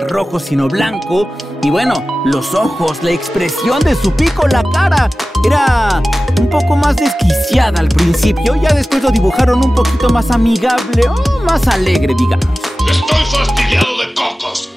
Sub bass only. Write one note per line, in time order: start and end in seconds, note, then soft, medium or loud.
3.81 4.38 F1 loud
4.42 4.95 F2 medium
4.97 5.09 A#1 medium
5.35 5.42 C2 medium
5.44 5.56 F2 loud
5.67 6.24 F1 loud
6.28 6.81 F2 medium
6.83 6.95 A#1 medium
7.21 7.28 C2 medium
7.30 7.42 C#2 medium
7.53 8.10 C#2 loud
8.14 8.67 G#1 medium
8.69 8.81 F#2 medium
9.07 9.14 G#1 medium
9.16 9.28 G#1 loud
9.39 9.96 C#2 loud
10.00 10.32 G#1 medium
10.32 10.44 G#1 medium
11.02 11.22 B1 medium
11.25 11.82 F1 loud
11.86 12.39 F2 medium
12.42 12.53 A#1 medium
12.79 12.86 C2 medium
12.88 13.00 F2 medium
13.11 13.68 F1 loud
13.72 13.85 F2 medium